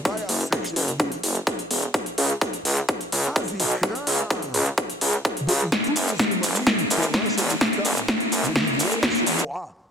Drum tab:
HH |xxoxxxoxxxoxxxox|xxoxxxoxxxoxxxox|xxoxxxoxxxoxxxox|xxoxxxoxxxoxxxox|
SH |----------------|----------------|----------------|x-xxx-xxx-xxx-xx|
SD |----------------|----------------|----------------|o---o---o---o---|
BD |o---o---o---o---|o---o---o---o---|o---o---o---o---|o---o---o---o---|

HH |xxoxxxoxxxoxxxox|
SH |x-xxx-xxx-xxx-xx|
SD |o---o---o---o---|
BD |o---o---o---o---|